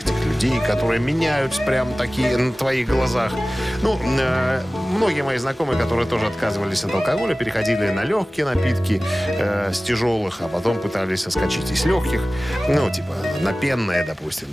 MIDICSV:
0, 0, Header, 1, 4, 480
1, 0, Start_track
1, 0, Tempo, 706714
1, 37, Time_signature, 4, 2, 24, 8
1, 9600, End_track
2, 0, Start_track
2, 0, Title_t, "Resonator guitar played with a steel bar"
2, 0, Program_c, 0, 25
2, 63, Note_on_c, 0, 73, 89
2, 347, Note_off_c, 0, 73, 0
2, 350, Note_on_c, 0, 75, 94
2, 836, Note_off_c, 0, 75, 0
2, 844, Note_on_c, 0, 76, 87
2, 1001, Note_off_c, 0, 76, 0
2, 1027, Note_on_c, 0, 75, 91
2, 1466, Note_off_c, 0, 75, 0
2, 1514, Note_on_c, 0, 73, 78
2, 1986, Note_off_c, 0, 73, 0
2, 1988, Note_on_c, 0, 71, 83
2, 2278, Note_off_c, 0, 71, 0
2, 2286, Note_on_c, 0, 69, 83
2, 2619, Note_off_c, 0, 69, 0
2, 2619, Note_on_c, 0, 68, 83
2, 2763, Note_on_c, 0, 73, 80
2, 2765, Note_off_c, 0, 68, 0
2, 2939, Note_off_c, 0, 73, 0
2, 2950, Note_on_c, 0, 71, 69
2, 3684, Note_off_c, 0, 71, 0
2, 3889, Note_on_c, 0, 73, 85
2, 4189, Note_off_c, 0, 73, 0
2, 4195, Note_on_c, 0, 71, 78
2, 4678, Note_on_c, 0, 75, 88
2, 4680, Note_off_c, 0, 71, 0
2, 4857, Note_off_c, 0, 75, 0
2, 4873, Note_on_c, 0, 76, 88
2, 5161, Note_off_c, 0, 76, 0
2, 5170, Note_on_c, 0, 75, 86
2, 5343, Note_off_c, 0, 75, 0
2, 5348, Note_on_c, 0, 76, 81
2, 5828, Note_on_c, 0, 73, 83
2, 5829, Note_off_c, 0, 76, 0
2, 6090, Note_off_c, 0, 73, 0
2, 6122, Note_on_c, 0, 75, 84
2, 6294, Note_off_c, 0, 75, 0
2, 6297, Note_on_c, 0, 76, 76
2, 7516, Note_off_c, 0, 76, 0
2, 7733, Note_on_c, 0, 73, 84
2, 8026, Note_off_c, 0, 73, 0
2, 8029, Note_on_c, 0, 71, 86
2, 8506, Note_on_c, 0, 75, 89
2, 8515, Note_off_c, 0, 71, 0
2, 8684, Note_off_c, 0, 75, 0
2, 8687, Note_on_c, 0, 76, 97
2, 8986, Note_off_c, 0, 76, 0
2, 8990, Note_on_c, 0, 75, 89
2, 9024, Note_off_c, 0, 75, 0
2, 9067, Note_on_c, 0, 73, 82
2, 9464, Note_off_c, 0, 73, 0
2, 9466, Note_on_c, 0, 75, 81
2, 9514, Note_off_c, 0, 75, 0
2, 9600, End_track
3, 0, Start_track
3, 0, Title_t, "Ukulele"
3, 0, Program_c, 1, 24
3, 39, Note_on_c, 1, 73, 74
3, 42, Note_on_c, 1, 64, 81
3, 44, Note_on_c, 1, 66, 76
3, 50, Note_on_c, 1, 69, 79
3, 319, Note_off_c, 1, 69, 0
3, 327, Note_on_c, 1, 69, 47
3, 328, Note_off_c, 1, 64, 0
3, 333, Note_off_c, 1, 66, 0
3, 333, Note_off_c, 1, 73, 0
3, 336, Note_on_c, 1, 64, 45
3, 341, Note_on_c, 1, 66, 38
3, 507, Note_off_c, 1, 66, 0
3, 511, Note_on_c, 1, 73, 54
3, 515, Note_off_c, 1, 69, 0
3, 516, Note_off_c, 1, 64, 0
3, 516, Note_on_c, 1, 66, 57
3, 524, Note_on_c, 1, 64, 58
3, 528, Note_on_c, 1, 69, 65
3, 804, Note_off_c, 1, 69, 0
3, 807, Note_off_c, 1, 64, 0
3, 810, Note_off_c, 1, 73, 0
3, 812, Note_off_c, 1, 66, 0
3, 812, Note_on_c, 1, 69, 53
3, 816, Note_on_c, 1, 64, 43
3, 828, Note_on_c, 1, 66, 41
3, 1289, Note_off_c, 1, 69, 0
3, 1289, Note_on_c, 1, 69, 49
3, 1296, Note_off_c, 1, 66, 0
3, 1298, Note_off_c, 1, 64, 0
3, 1298, Note_on_c, 1, 64, 46
3, 1303, Note_on_c, 1, 66, 40
3, 1474, Note_off_c, 1, 69, 0
3, 1476, Note_off_c, 1, 66, 0
3, 1477, Note_on_c, 1, 73, 48
3, 1481, Note_off_c, 1, 64, 0
3, 1484, Note_on_c, 1, 66, 56
3, 1488, Note_on_c, 1, 64, 62
3, 1491, Note_on_c, 1, 69, 59
3, 1958, Note_off_c, 1, 73, 0
3, 1962, Note_on_c, 1, 71, 77
3, 1964, Note_off_c, 1, 66, 0
3, 1966, Note_off_c, 1, 69, 0
3, 1967, Note_on_c, 1, 66, 72
3, 1969, Note_off_c, 1, 64, 0
3, 1969, Note_on_c, 1, 69, 82
3, 1972, Note_on_c, 1, 64, 81
3, 2238, Note_off_c, 1, 69, 0
3, 2246, Note_on_c, 1, 69, 50
3, 2251, Note_off_c, 1, 66, 0
3, 2252, Note_off_c, 1, 64, 0
3, 2256, Note_off_c, 1, 71, 0
3, 2260, Note_on_c, 1, 64, 43
3, 2260, Note_on_c, 1, 66, 40
3, 2424, Note_off_c, 1, 66, 0
3, 2429, Note_on_c, 1, 71, 55
3, 2432, Note_off_c, 1, 64, 0
3, 2432, Note_on_c, 1, 66, 53
3, 2435, Note_off_c, 1, 69, 0
3, 2440, Note_on_c, 1, 64, 62
3, 2443, Note_on_c, 1, 69, 55
3, 2721, Note_off_c, 1, 69, 0
3, 2729, Note_on_c, 1, 69, 48
3, 2730, Note_off_c, 1, 64, 0
3, 2730, Note_off_c, 1, 71, 0
3, 2731, Note_off_c, 1, 66, 0
3, 2738, Note_on_c, 1, 64, 51
3, 2749, Note_on_c, 1, 66, 39
3, 3207, Note_off_c, 1, 69, 0
3, 3212, Note_off_c, 1, 64, 0
3, 3215, Note_on_c, 1, 64, 43
3, 3215, Note_on_c, 1, 69, 45
3, 3216, Note_off_c, 1, 66, 0
3, 3224, Note_on_c, 1, 66, 43
3, 3388, Note_on_c, 1, 71, 49
3, 3390, Note_off_c, 1, 64, 0
3, 3392, Note_off_c, 1, 66, 0
3, 3398, Note_off_c, 1, 69, 0
3, 3398, Note_on_c, 1, 64, 53
3, 3400, Note_on_c, 1, 66, 55
3, 3406, Note_on_c, 1, 69, 57
3, 3872, Note_off_c, 1, 71, 0
3, 3875, Note_on_c, 1, 71, 69
3, 3879, Note_off_c, 1, 66, 0
3, 3881, Note_off_c, 1, 64, 0
3, 3882, Note_on_c, 1, 64, 78
3, 3883, Note_off_c, 1, 69, 0
3, 3883, Note_on_c, 1, 68, 80
3, 3886, Note_on_c, 1, 75, 80
3, 4164, Note_off_c, 1, 75, 0
3, 4169, Note_off_c, 1, 71, 0
3, 4172, Note_off_c, 1, 68, 0
3, 4172, Note_on_c, 1, 75, 49
3, 4177, Note_off_c, 1, 64, 0
3, 4180, Note_on_c, 1, 68, 43
3, 4185, Note_on_c, 1, 64, 36
3, 4355, Note_off_c, 1, 64, 0
3, 4358, Note_off_c, 1, 75, 0
3, 4360, Note_off_c, 1, 68, 0
3, 4360, Note_on_c, 1, 71, 56
3, 4363, Note_on_c, 1, 64, 57
3, 4368, Note_on_c, 1, 68, 61
3, 4369, Note_on_c, 1, 75, 62
3, 4654, Note_off_c, 1, 68, 0
3, 4656, Note_off_c, 1, 71, 0
3, 4657, Note_off_c, 1, 64, 0
3, 4660, Note_off_c, 1, 75, 0
3, 4662, Note_on_c, 1, 68, 47
3, 4667, Note_on_c, 1, 64, 40
3, 5132, Note_off_c, 1, 68, 0
3, 5135, Note_on_c, 1, 75, 50
3, 5140, Note_on_c, 1, 68, 45
3, 5144, Note_off_c, 1, 64, 0
3, 5147, Note_on_c, 1, 64, 40
3, 5316, Note_off_c, 1, 64, 0
3, 5317, Note_off_c, 1, 75, 0
3, 5319, Note_on_c, 1, 71, 52
3, 5321, Note_off_c, 1, 68, 0
3, 5324, Note_on_c, 1, 64, 52
3, 5330, Note_on_c, 1, 68, 64
3, 5800, Note_off_c, 1, 71, 0
3, 5803, Note_off_c, 1, 64, 0
3, 5805, Note_on_c, 1, 70, 68
3, 5806, Note_off_c, 1, 68, 0
3, 5806, Note_on_c, 1, 66, 74
3, 5813, Note_on_c, 1, 64, 84
3, 5814, Note_on_c, 1, 73, 79
3, 6096, Note_off_c, 1, 73, 0
3, 6098, Note_off_c, 1, 66, 0
3, 6098, Note_off_c, 1, 70, 0
3, 6102, Note_off_c, 1, 64, 0
3, 6104, Note_on_c, 1, 73, 45
3, 6113, Note_on_c, 1, 64, 45
3, 6121, Note_on_c, 1, 66, 42
3, 6285, Note_off_c, 1, 73, 0
3, 6289, Note_off_c, 1, 64, 0
3, 6291, Note_off_c, 1, 66, 0
3, 6292, Note_on_c, 1, 70, 54
3, 6299, Note_on_c, 1, 66, 55
3, 6303, Note_on_c, 1, 64, 62
3, 6307, Note_on_c, 1, 73, 65
3, 6581, Note_off_c, 1, 70, 0
3, 6584, Note_off_c, 1, 73, 0
3, 6585, Note_off_c, 1, 66, 0
3, 6587, Note_off_c, 1, 64, 0
3, 6592, Note_on_c, 1, 73, 49
3, 6596, Note_on_c, 1, 64, 46
3, 6603, Note_on_c, 1, 66, 40
3, 7055, Note_off_c, 1, 73, 0
3, 7063, Note_on_c, 1, 73, 55
3, 7065, Note_off_c, 1, 64, 0
3, 7071, Note_off_c, 1, 66, 0
3, 7074, Note_on_c, 1, 64, 48
3, 7074, Note_on_c, 1, 66, 49
3, 7239, Note_off_c, 1, 73, 0
3, 7241, Note_on_c, 1, 70, 60
3, 7243, Note_off_c, 1, 66, 0
3, 7244, Note_off_c, 1, 64, 0
3, 7251, Note_on_c, 1, 66, 59
3, 7252, Note_on_c, 1, 64, 73
3, 7253, Note_on_c, 1, 73, 66
3, 7707, Note_off_c, 1, 66, 0
3, 7707, Note_off_c, 1, 73, 0
3, 7709, Note_on_c, 1, 63, 78
3, 7710, Note_on_c, 1, 69, 72
3, 7711, Note_off_c, 1, 64, 0
3, 7714, Note_off_c, 1, 70, 0
3, 7714, Note_on_c, 1, 66, 82
3, 7717, Note_on_c, 1, 71, 76
3, 7999, Note_off_c, 1, 71, 0
3, 8004, Note_off_c, 1, 69, 0
3, 8006, Note_off_c, 1, 66, 0
3, 8007, Note_off_c, 1, 63, 0
3, 8007, Note_on_c, 1, 71, 48
3, 8014, Note_on_c, 1, 66, 47
3, 8016, Note_on_c, 1, 63, 41
3, 8179, Note_off_c, 1, 63, 0
3, 8180, Note_off_c, 1, 71, 0
3, 8182, Note_on_c, 1, 69, 60
3, 8184, Note_off_c, 1, 66, 0
3, 8187, Note_on_c, 1, 63, 62
3, 8192, Note_on_c, 1, 66, 64
3, 8200, Note_on_c, 1, 71, 61
3, 8477, Note_off_c, 1, 71, 0
3, 8482, Note_off_c, 1, 69, 0
3, 8485, Note_off_c, 1, 66, 0
3, 8485, Note_on_c, 1, 71, 52
3, 8488, Note_off_c, 1, 63, 0
3, 8493, Note_on_c, 1, 66, 45
3, 8957, Note_off_c, 1, 71, 0
3, 8957, Note_on_c, 1, 71, 52
3, 8961, Note_off_c, 1, 66, 0
3, 8969, Note_on_c, 1, 66, 44
3, 8973, Note_on_c, 1, 63, 42
3, 9144, Note_off_c, 1, 63, 0
3, 9148, Note_off_c, 1, 66, 0
3, 9148, Note_on_c, 1, 69, 54
3, 9149, Note_off_c, 1, 71, 0
3, 9152, Note_on_c, 1, 63, 52
3, 9156, Note_on_c, 1, 66, 58
3, 9156, Note_on_c, 1, 71, 57
3, 9600, Note_off_c, 1, 63, 0
3, 9600, Note_off_c, 1, 66, 0
3, 9600, Note_off_c, 1, 69, 0
3, 9600, Note_off_c, 1, 71, 0
3, 9600, End_track
4, 0, Start_track
4, 0, Title_t, "Upright bass"
4, 0, Program_c, 2, 32
4, 33, Note_on_c, 2, 33, 87
4, 996, Note_off_c, 2, 33, 0
4, 996, Note_on_c, 2, 37, 92
4, 1621, Note_off_c, 2, 37, 0
4, 1955, Note_on_c, 2, 35, 88
4, 2922, Note_off_c, 2, 35, 0
4, 2922, Note_on_c, 2, 42, 95
4, 3546, Note_off_c, 2, 42, 0
4, 3887, Note_on_c, 2, 40, 87
4, 4846, Note_off_c, 2, 40, 0
4, 4846, Note_on_c, 2, 35, 94
4, 5468, Note_off_c, 2, 35, 0
4, 5803, Note_on_c, 2, 42, 83
4, 6753, Note_off_c, 2, 42, 0
4, 6753, Note_on_c, 2, 37, 97
4, 7379, Note_off_c, 2, 37, 0
4, 7716, Note_on_c, 2, 35, 91
4, 8668, Note_off_c, 2, 35, 0
4, 8668, Note_on_c, 2, 42, 95
4, 9294, Note_off_c, 2, 42, 0
4, 9600, End_track
0, 0, End_of_file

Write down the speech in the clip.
этих людей, которые меняются прям такие на твоих глазах. Ну, э, многие мои знакомые, которые тоже отказывались от алкоголя, переходили на легкие напитки э, с тяжелых, а потом пытались соскочить из легких, ну, типа на пенное, допустим,